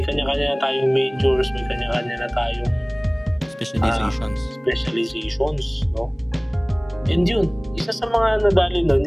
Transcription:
Already playing: G1 G#5
0.10 G#3 B3 D#4, closed hi-hat
0.14 C4 G#4
0.33 G#1, closed hi-hat
0.49 G#5
0.86 G5
1.16 C3 G#3, kick
1.20 G#1 A#3, closed hi-hat
1.25 G4
1.43 closed hi-hat
1.58 closed hi-hat
1.79 G1, closed hi-hat
1.92 snare, closed hi-hat
2.16 G#1, closed hi-hat
2.29 G#1, closed hi-hat
2.54 closed hi-hat
2.65 D#5, kick, closed hi-hat
2.90 closed hi-hat
3.04 kick, closed hi-hat
3.26 G#1, kick, closed hi-hat
3.40 C#5, snare, closed hi-hat
3.61 closed hi-hat
3.73 A#1 C#3 A#3 C5, kick
3.77 C4, closed hi-hat
3.82 G#4
3.97 closed hi-hat
4.14 closed hi-hat
4.36 closed hi-hat
4.51 closed hi-hat
4.71 A#1, closed hi-hat
4.85 snare, closed hi-hat
5.08 G#1, closed hi-hat
5.21 G#1, closed hi-hat
5.47 closed hi-hat
5.58 closed hi-hat
5.82 kick, closed hi-hat
5.97 closed hi-hat
6.18 A#1, closed hi-hat
6.32 A#1 C5 G#5, snare, closed hi-hat
6.53 G#4 F5, kick, closed hi-hat
6.69 G1 G4 D#5, kick, closed hi-hat
6.90 C5, closed hi-hat
6.94 D#4
7.02 G#1 C3 G#3, kick
7.07 A#3 G4, closed hi-hat
7.28 closed hi-hat
7.43 closed hi-hat
7.64 G1, closed hi-hat
7.78 snare, closed hi-hat
8.01 G#1, closed hi-hat
8.14 G#1, closed hi-hat
8.40 closed hi-hat
8.50 kick, closed hi-hat
8.75 closed hi-hat
8.89 kick, closed hi-hat

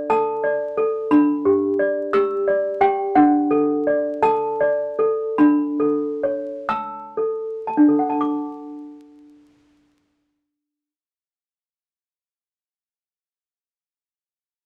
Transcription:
Already playing: D5
0.10 A4 A5
0.44 D5
0.77 A4
1.11 D4 B5
1.45 G4
1.79 D5
2.13 G4 E6
2.48 D5
2.81 G4 G5
3.15 D4 F#5
3.51 A4
3.87 D5
4.22 A4 A5
4.61 D5
4.99 A4
5.38 D4 B5
5.80 A4
6.23 C#5
6.69 A5 E6
7.17 A4
7.67 A5
7.77 D4
7.88 A4
7.99 F#5
8.10 A5
8.21 D6

